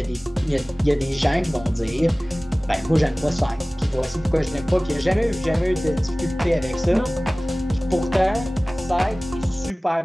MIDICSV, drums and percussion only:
0, 0, Header, 1, 2, 480
1, 0, Start_track
1, 0, Tempo, 431655
1, 885, Time_signature, 4, 2, 24, 8
1, 10790, End_track
2, 0, Start_track
2, 0, Title_t, "Drums"
2, 48, Note_on_c, 9, 42, 57
2, 159, Note_off_c, 9, 42, 0
2, 166, Note_on_c, 9, 42, 64
2, 166, Note_on_c, 9, 46, 107
2, 277, Note_off_c, 9, 42, 0
2, 277, Note_off_c, 9, 46, 0
2, 287, Note_on_c, 9, 42, 54
2, 399, Note_off_c, 9, 42, 0
2, 404, Note_on_c, 9, 42, 85
2, 405, Note_on_c, 9, 36, 115
2, 406, Note_off_c, 9, 42, 0
2, 406, Note_on_c, 9, 42, 97
2, 409, Note_on_c, 9, 38, 119
2, 517, Note_off_c, 9, 36, 0
2, 518, Note_off_c, 9, 42, 0
2, 520, Note_off_c, 9, 38, 0
2, 528, Note_on_c, 9, 42, 53
2, 540, Note_on_c, 9, 38, 43
2, 636, Note_off_c, 9, 38, 0
2, 636, Note_on_c, 9, 38, 57
2, 639, Note_off_c, 9, 42, 0
2, 640, Note_on_c, 9, 42, 70
2, 646, Note_on_c, 9, 46, 104
2, 747, Note_off_c, 9, 38, 0
2, 751, Note_off_c, 9, 42, 0
2, 758, Note_off_c, 9, 46, 0
2, 768, Note_on_c, 9, 42, 55
2, 879, Note_off_c, 9, 42, 0
2, 885, Note_on_c, 9, 36, 123
2, 885, Note_on_c, 9, 42, 88
2, 886, Note_off_c, 9, 42, 0
2, 886, Note_on_c, 9, 42, 94
2, 997, Note_off_c, 9, 36, 0
2, 997, Note_off_c, 9, 42, 0
2, 1008, Note_on_c, 9, 42, 56
2, 1014, Note_off_c, 9, 42, 0
2, 1014, Note_on_c, 9, 42, 41
2, 1125, Note_off_c, 9, 42, 0
2, 1126, Note_on_c, 9, 46, 107
2, 1129, Note_on_c, 9, 42, 71
2, 1237, Note_off_c, 9, 46, 0
2, 1239, Note_off_c, 9, 42, 0
2, 1239, Note_on_c, 9, 42, 42
2, 1248, Note_off_c, 9, 42, 0
2, 1248, Note_on_c, 9, 42, 54
2, 1359, Note_off_c, 9, 42, 0
2, 1359, Note_on_c, 9, 38, 117
2, 1365, Note_on_c, 9, 36, 125
2, 1365, Note_on_c, 9, 42, 89
2, 1368, Note_off_c, 9, 42, 0
2, 1368, Note_on_c, 9, 42, 84
2, 1470, Note_off_c, 9, 38, 0
2, 1477, Note_off_c, 9, 36, 0
2, 1479, Note_off_c, 9, 42, 0
2, 1488, Note_on_c, 9, 42, 52
2, 1598, Note_off_c, 9, 42, 0
2, 1598, Note_on_c, 9, 42, 71
2, 1605, Note_on_c, 9, 46, 109
2, 1710, Note_off_c, 9, 42, 0
2, 1717, Note_off_c, 9, 46, 0
2, 1719, Note_on_c, 9, 42, 44
2, 1727, Note_off_c, 9, 42, 0
2, 1727, Note_on_c, 9, 42, 55
2, 1839, Note_off_c, 9, 42, 0
2, 1845, Note_on_c, 9, 42, 95
2, 1846, Note_off_c, 9, 42, 0
2, 1846, Note_on_c, 9, 36, 118
2, 1846, Note_on_c, 9, 42, 97
2, 1957, Note_off_c, 9, 36, 0
2, 1958, Note_off_c, 9, 42, 0
2, 1968, Note_on_c, 9, 46, 62
2, 2079, Note_off_c, 9, 46, 0
2, 2086, Note_on_c, 9, 46, 112
2, 2095, Note_on_c, 9, 42, 65
2, 2197, Note_off_c, 9, 46, 0
2, 2207, Note_off_c, 9, 42, 0
2, 2208, Note_on_c, 9, 42, 54
2, 2319, Note_off_c, 9, 42, 0
2, 2320, Note_on_c, 9, 38, 103
2, 2325, Note_on_c, 9, 36, 121
2, 2326, Note_on_c, 9, 42, 97
2, 2431, Note_off_c, 9, 38, 0
2, 2437, Note_off_c, 9, 36, 0
2, 2437, Note_off_c, 9, 42, 0
2, 2447, Note_on_c, 9, 42, 55
2, 2559, Note_off_c, 9, 42, 0
2, 2564, Note_on_c, 9, 42, 69
2, 2566, Note_on_c, 9, 46, 105
2, 2676, Note_off_c, 9, 42, 0
2, 2677, Note_off_c, 9, 46, 0
2, 2688, Note_on_c, 9, 42, 57
2, 2799, Note_off_c, 9, 42, 0
2, 2800, Note_on_c, 9, 42, 88
2, 2806, Note_off_c, 9, 42, 0
2, 2806, Note_on_c, 9, 36, 127
2, 2806, Note_on_c, 9, 42, 94
2, 2917, Note_off_c, 9, 36, 0
2, 2917, Note_off_c, 9, 42, 0
2, 2927, Note_on_c, 9, 42, 52
2, 3039, Note_off_c, 9, 42, 0
2, 3045, Note_on_c, 9, 46, 110
2, 3050, Note_on_c, 9, 42, 67
2, 3157, Note_off_c, 9, 46, 0
2, 3161, Note_off_c, 9, 42, 0
2, 3167, Note_on_c, 9, 42, 54
2, 3278, Note_off_c, 9, 42, 0
2, 3282, Note_on_c, 9, 42, 83
2, 3285, Note_off_c, 9, 42, 0
2, 3285, Note_on_c, 9, 42, 90
2, 3286, Note_on_c, 9, 36, 123
2, 3289, Note_on_c, 9, 38, 103
2, 3396, Note_off_c, 9, 42, 0
2, 3397, Note_off_c, 9, 36, 0
2, 3400, Note_off_c, 9, 38, 0
2, 3407, Note_on_c, 9, 42, 54
2, 3518, Note_off_c, 9, 42, 0
2, 3522, Note_on_c, 9, 42, 65
2, 3525, Note_on_c, 9, 46, 112
2, 3633, Note_off_c, 9, 42, 0
2, 3636, Note_off_c, 9, 46, 0
2, 3645, Note_on_c, 9, 38, 45
2, 3647, Note_on_c, 9, 42, 55
2, 3756, Note_off_c, 9, 38, 0
2, 3759, Note_off_c, 9, 42, 0
2, 3760, Note_on_c, 9, 42, 86
2, 3765, Note_off_c, 9, 42, 0
2, 3765, Note_on_c, 9, 42, 92
2, 3766, Note_on_c, 9, 36, 117
2, 3876, Note_off_c, 9, 42, 0
2, 3877, Note_off_c, 9, 36, 0
2, 3888, Note_on_c, 9, 42, 54
2, 3999, Note_off_c, 9, 42, 0
2, 4003, Note_on_c, 9, 42, 69
2, 4005, Note_on_c, 9, 46, 113
2, 4114, Note_off_c, 9, 42, 0
2, 4116, Note_off_c, 9, 46, 0
2, 4127, Note_on_c, 9, 42, 54
2, 4238, Note_off_c, 9, 42, 0
2, 4245, Note_on_c, 9, 42, 99
2, 4246, Note_on_c, 9, 36, 123
2, 4247, Note_on_c, 9, 38, 123
2, 4251, Note_off_c, 9, 42, 0
2, 4251, Note_on_c, 9, 42, 89
2, 4357, Note_off_c, 9, 36, 0
2, 4358, Note_off_c, 9, 38, 0
2, 4362, Note_off_c, 9, 42, 0
2, 4366, Note_on_c, 9, 42, 54
2, 4371, Note_on_c, 9, 38, 37
2, 4476, Note_off_c, 9, 42, 0
2, 4476, Note_on_c, 9, 42, 75
2, 4482, Note_off_c, 9, 38, 0
2, 4485, Note_on_c, 9, 46, 109
2, 4491, Note_on_c, 9, 38, 58
2, 4587, Note_off_c, 9, 42, 0
2, 4596, Note_off_c, 9, 46, 0
2, 4602, Note_off_c, 9, 38, 0
2, 4607, Note_on_c, 9, 42, 52
2, 4718, Note_off_c, 9, 42, 0
2, 4725, Note_on_c, 9, 36, 124
2, 4725, Note_on_c, 9, 42, 90
2, 4729, Note_off_c, 9, 42, 0
2, 4729, Note_on_c, 9, 42, 90
2, 4837, Note_off_c, 9, 36, 0
2, 4840, Note_off_c, 9, 42, 0
2, 4842, Note_on_c, 9, 42, 44
2, 4847, Note_off_c, 9, 42, 0
2, 4847, Note_on_c, 9, 42, 52
2, 4958, Note_off_c, 9, 42, 0
2, 4960, Note_on_c, 9, 42, 68
2, 4965, Note_on_c, 9, 46, 106
2, 5071, Note_off_c, 9, 42, 0
2, 5076, Note_off_c, 9, 46, 0
2, 5087, Note_on_c, 9, 42, 46
2, 5088, Note_off_c, 9, 42, 0
2, 5088, Note_on_c, 9, 42, 53
2, 5199, Note_off_c, 9, 42, 0
2, 5205, Note_on_c, 9, 36, 122
2, 5205, Note_on_c, 9, 42, 87
2, 5206, Note_off_c, 9, 42, 0
2, 5206, Note_on_c, 9, 42, 89
2, 5207, Note_on_c, 9, 38, 111
2, 5317, Note_off_c, 9, 36, 0
2, 5317, Note_off_c, 9, 42, 0
2, 5318, Note_off_c, 9, 38, 0
2, 5327, Note_on_c, 9, 42, 50
2, 5438, Note_off_c, 9, 42, 0
2, 5442, Note_on_c, 9, 42, 75
2, 5445, Note_on_c, 9, 46, 112
2, 5554, Note_off_c, 9, 42, 0
2, 5556, Note_off_c, 9, 46, 0
2, 5567, Note_on_c, 9, 42, 50
2, 5568, Note_off_c, 9, 42, 0
2, 5568, Note_on_c, 9, 42, 43
2, 5679, Note_off_c, 9, 42, 0
2, 5685, Note_on_c, 9, 36, 119
2, 5685, Note_on_c, 9, 42, 94
2, 5687, Note_off_c, 9, 42, 0
2, 5687, Note_on_c, 9, 42, 89
2, 5797, Note_off_c, 9, 36, 0
2, 5799, Note_off_c, 9, 42, 0
2, 5807, Note_on_c, 9, 46, 62
2, 5918, Note_off_c, 9, 46, 0
2, 5922, Note_on_c, 9, 42, 64
2, 5925, Note_on_c, 9, 46, 112
2, 6033, Note_off_c, 9, 42, 0
2, 6036, Note_off_c, 9, 46, 0
2, 6047, Note_on_c, 9, 42, 50
2, 6158, Note_off_c, 9, 42, 0
2, 6160, Note_on_c, 9, 38, 110
2, 6162, Note_on_c, 9, 42, 82
2, 6165, Note_off_c, 9, 42, 0
2, 6165, Note_on_c, 9, 36, 122
2, 6165, Note_on_c, 9, 42, 93
2, 6271, Note_off_c, 9, 38, 0
2, 6277, Note_off_c, 9, 36, 0
2, 6277, Note_off_c, 9, 42, 0
2, 6287, Note_on_c, 9, 42, 53
2, 6398, Note_off_c, 9, 42, 0
2, 6406, Note_on_c, 9, 46, 108
2, 6414, Note_on_c, 9, 42, 65
2, 6517, Note_off_c, 9, 46, 0
2, 6525, Note_off_c, 9, 42, 0
2, 6528, Note_on_c, 9, 42, 52
2, 6639, Note_off_c, 9, 42, 0
2, 6639, Note_on_c, 9, 42, 82
2, 6645, Note_on_c, 9, 36, 119
2, 6646, Note_off_c, 9, 42, 0
2, 6646, Note_on_c, 9, 42, 85
2, 6756, Note_off_c, 9, 36, 0
2, 6758, Note_off_c, 9, 42, 0
2, 6767, Note_on_c, 9, 42, 49
2, 6878, Note_off_c, 9, 42, 0
2, 6885, Note_on_c, 9, 46, 105
2, 6890, Note_on_c, 9, 42, 69
2, 6996, Note_off_c, 9, 46, 0
2, 7001, Note_off_c, 9, 42, 0
2, 7007, Note_on_c, 9, 42, 50
2, 7118, Note_off_c, 9, 42, 0
2, 7122, Note_on_c, 9, 42, 81
2, 7124, Note_off_c, 9, 42, 0
2, 7124, Note_on_c, 9, 39, 108
2, 7124, Note_on_c, 9, 42, 80
2, 7125, Note_on_c, 9, 36, 120
2, 7127, Note_on_c, 9, 38, 104
2, 7236, Note_off_c, 9, 36, 0
2, 7236, Note_off_c, 9, 39, 0
2, 7236, Note_off_c, 9, 42, 0
2, 7239, Note_off_c, 9, 38, 0
2, 7247, Note_on_c, 9, 42, 49
2, 7358, Note_off_c, 9, 42, 0
2, 7365, Note_on_c, 9, 46, 105
2, 7368, Note_on_c, 9, 42, 69
2, 7476, Note_off_c, 9, 46, 0
2, 7479, Note_off_c, 9, 42, 0
2, 7483, Note_on_c, 9, 38, 46
2, 7487, Note_on_c, 9, 42, 50
2, 7595, Note_off_c, 9, 38, 0
2, 7599, Note_off_c, 9, 42, 0
2, 7605, Note_on_c, 9, 36, 116
2, 7606, Note_on_c, 9, 42, 92
2, 7716, Note_off_c, 9, 36, 0
2, 7718, Note_off_c, 9, 42, 0
2, 7728, Note_on_c, 9, 39, 57
2, 7728, Note_on_c, 9, 42, 51
2, 7839, Note_off_c, 9, 39, 0
2, 7839, Note_off_c, 9, 42, 0
2, 7846, Note_on_c, 9, 46, 106
2, 7849, Note_on_c, 9, 42, 70
2, 7957, Note_off_c, 9, 46, 0
2, 7960, Note_off_c, 9, 42, 0
2, 7968, Note_on_c, 9, 42, 48
2, 8079, Note_off_c, 9, 42, 0
2, 8081, Note_on_c, 9, 38, 111
2, 8085, Note_on_c, 9, 36, 120
2, 8086, Note_on_c, 9, 39, 115
2, 8086, Note_on_c, 9, 42, 88
2, 8088, Note_off_c, 9, 42, 0
2, 8088, Note_on_c, 9, 42, 88
2, 8193, Note_off_c, 9, 38, 0
2, 8196, Note_off_c, 9, 36, 0
2, 8197, Note_off_c, 9, 39, 0
2, 8199, Note_off_c, 9, 42, 0
2, 8208, Note_on_c, 9, 38, 39
2, 8208, Note_on_c, 9, 42, 49
2, 8319, Note_off_c, 9, 38, 0
2, 8319, Note_off_c, 9, 42, 0
2, 8325, Note_on_c, 9, 46, 104
2, 8328, Note_on_c, 9, 38, 57
2, 8330, Note_on_c, 9, 42, 66
2, 8436, Note_off_c, 9, 46, 0
2, 8439, Note_off_c, 9, 38, 0
2, 8441, Note_off_c, 9, 42, 0
2, 8446, Note_on_c, 9, 42, 50
2, 8557, Note_off_c, 9, 42, 0
2, 8563, Note_on_c, 9, 42, 85
2, 8564, Note_off_c, 9, 42, 0
2, 8564, Note_on_c, 9, 42, 90
2, 8565, Note_on_c, 9, 36, 117
2, 8675, Note_off_c, 9, 42, 0
2, 8676, Note_off_c, 9, 36, 0
2, 8686, Note_on_c, 9, 42, 50
2, 8687, Note_off_c, 9, 42, 0
2, 8687, Note_on_c, 9, 42, 47
2, 8798, Note_off_c, 9, 42, 0
2, 8805, Note_on_c, 9, 46, 97
2, 8807, Note_on_c, 9, 42, 71
2, 8916, Note_off_c, 9, 46, 0
2, 8917, Note_off_c, 9, 42, 0
2, 8917, Note_on_c, 9, 42, 40
2, 8926, Note_off_c, 9, 42, 0
2, 8926, Note_on_c, 9, 42, 48
2, 9038, Note_off_c, 9, 42, 0
2, 9041, Note_on_c, 9, 42, 89
2, 9044, Note_off_c, 9, 42, 0
2, 9044, Note_on_c, 9, 39, 107
2, 9044, Note_on_c, 9, 42, 84
2, 9045, Note_on_c, 9, 36, 118
2, 9049, Note_on_c, 9, 38, 107
2, 9156, Note_off_c, 9, 39, 0
2, 9156, Note_off_c, 9, 42, 0
2, 9157, Note_off_c, 9, 36, 0
2, 9160, Note_off_c, 9, 38, 0
2, 9167, Note_on_c, 9, 42, 51
2, 9278, Note_off_c, 9, 42, 0
2, 9285, Note_on_c, 9, 42, 69
2, 9285, Note_on_c, 9, 46, 105
2, 9396, Note_off_c, 9, 42, 0
2, 9396, Note_off_c, 9, 46, 0
2, 9406, Note_on_c, 9, 42, 51
2, 9517, Note_off_c, 9, 42, 0
2, 9520, Note_on_c, 9, 42, 83
2, 9524, Note_off_c, 9, 42, 0
2, 9524, Note_on_c, 9, 42, 90
2, 9525, Note_on_c, 9, 36, 113
2, 9635, Note_off_c, 9, 42, 0
2, 9637, Note_off_c, 9, 36, 0
2, 9646, Note_on_c, 9, 39, 58
2, 9646, Note_on_c, 9, 46, 58
2, 9757, Note_off_c, 9, 39, 0
2, 9757, Note_off_c, 9, 46, 0
2, 9765, Note_on_c, 9, 42, 68
2, 9765, Note_on_c, 9, 46, 105
2, 9876, Note_off_c, 9, 46, 0
2, 9877, Note_off_c, 9, 42, 0
2, 9887, Note_on_c, 9, 42, 49
2, 9998, Note_off_c, 9, 42, 0
2, 10004, Note_on_c, 9, 42, 88
2, 10005, Note_off_c, 9, 42, 0
2, 10005, Note_on_c, 9, 39, 126
2, 10005, Note_on_c, 9, 42, 89
2, 10006, Note_on_c, 9, 36, 117
2, 10006, Note_on_c, 9, 38, 111
2, 10116, Note_off_c, 9, 39, 0
2, 10116, Note_off_c, 9, 42, 0
2, 10117, Note_off_c, 9, 36, 0
2, 10117, Note_off_c, 9, 38, 0
2, 10127, Note_on_c, 9, 42, 48
2, 10238, Note_off_c, 9, 42, 0
2, 10245, Note_on_c, 9, 46, 101
2, 10247, Note_on_c, 9, 42, 73
2, 10356, Note_off_c, 9, 46, 0
2, 10358, Note_off_c, 9, 42, 0
2, 10368, Note_on_c, 9, 42, 50
2, 10479, Note_off_c, 9, 42, 0
2, 10482, Note_on_c, 9, 42, 84
2, 10486, Note_off_c, 9, 42, 0
2, 10486, Note_on_c, 9, 36, 112
2, 10486, Note_on_c, 9, 42, 92
2, 10597, Note_off_c, 9, 36, 0
2, 10597, Note_off_c, 9, 42, 0
2, 10608, Note_on_c, 9, 42, 51
2, 10719, Note_off_c, 9, 42, 0
2, 10725, Note_on_c, 9, 46, 97
2, 10731, Note_on_c, 9, 42, 67
2, 10790, Note_off_c, 9, 42, 0
2, 10790, Note_off_c, 9, 46, 0
2, 10790, End_track
0, 0, End_of_file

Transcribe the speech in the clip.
a des, il y a des gens qui vont dire ben moi, j'aime pas ça. Puis voici pourquoi je l'aime pas. Puis il n'y a jamais, jamais eu de difficulté avec ça. Puis pourtant, Scythe est super